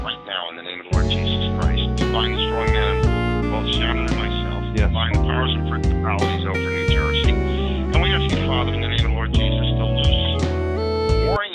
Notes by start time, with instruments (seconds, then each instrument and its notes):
Already playing: tenor saxophone B3
0.91 fingered electric bass F#1, horn section D#3 C#4 F#4, tine electric piano F#3 D#4 G#5, clean electric guitar F#3, kick, closed hi-hat, crash
0.96 tine electric piano A3
1.27 clean electric guitar A3
1.61 fingered electric bass B1, clean electric guitar G#4, kick, closed hi-hat
1.96 clean electric guitar A3, closed hi-hat
2.01 tenor saxophone F#4, snare
2.32 clean electric guitar D#4
2.37 tenor saxophone A4
2.67 fingered electric bass B1, clean electric guitar F#4, kick, closed hi-hat
2.85 clean electric guitar G#4
3.01 fingered electric bass A#1, tine electric piano A#2 A#3, clean electric guitar A#2, horn section F3 D4 G#4, kick, closed hi-hat
3.05 tine electric piano D4 G4, tenor saxophone F4
3.13 tine electric piano G#4
3.37 clean electric guitar G#3
3.42 tenor saxophone D4
3.72 fingered electric bass A#1, clean electric guitar F4, closed hi-hat
3.77 tenor saxophone E4
4.07 clean electric guitar G#3, closed hi-hat
4.11 tenor saxophone F4, snare
4.43 clean electric guitar D4
4.78 fingered electric bass E2, clean electric guitar F4, kick, closed hi-hat
5.11 fingered electric bass D#2, horn section C3 A#3 G4, clean electric guitar D#3, tine electric piano C4 D#4 F4, kick, closed hi-hat
5.17 tine electric piano G4
5.49 clean electric guitar G3
5.83 fingered electric bass F2, clean electric guitar F4, kick, closed hi-hat
6.18 clean electric guitar G3, tenor saxophone G4, closed hi-hat
6.22 snare
6.54 clean electric guitar C4, tenor saxophone A#4
6.88 fingered electric bass D2, clean electric guitar D#4, kick, closed hi-hat
7.06 clean electric guitar F4
7.24 fingered electric bass C#2, tine electric piano C#3 G3 B3 E4, clean electric guitar C#3, horn section E3 G3 C#4, tenor saxophone F#4, kick, closed hi-hat
7.59 clean electric guitar G3, tenor saxophone G4
7.67 tenor saxophone F#4
7.78 tenor saxophone E4
7.85 tenor saxophone F#4
7.94 fingered electric bass C#2, clean electric guitar E4, tenor saxophone G4, kick, closed hi-hat
8.29 fingered electric bass F#1, clean electric guitar F#2, horn section E3 C#4 G#4, tine electric piano F#3 C#4 E4 A#4, tenor saxophone E4, snare, closed hi-hat
8.64 clean electric guitar A#3
8.98 fingered electric bass C2, clean electric guitar C#4, kick, closed hi-hat
9.33 fingered electric bass B1, clean electric guitar B2, tine electric piano B2 A3 C#4, horn section D3 F#4 C#5, glass harmonica B4 E5 A5, kick, closed hi-hat
9.37 tine electric piano E4 C#5
9.43 tine electric piano D4
9.69 clean electric guitar E3
10.04 fingered electric bass E2, clean electric guitar D4, kick, closed hi-hat
10.34 tenor saxophone G#4
10.38 clean electric guitar E3, tenor saxophone F#4, closed hi-hat
10.43 snare
10.74 clean electric guitar A3, tenor saxophone A4
11.09 fingered electric bass A1, clean electric guitar D4, kick, closed hi-hat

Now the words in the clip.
right now in the name of the Lord Jesus Christ. We bind the strong man in both Shannon and myself. Yes. We bind the powers and principalities over New Jersey. And we ask you, Father, in the name of the Lord Jesus, to loose warring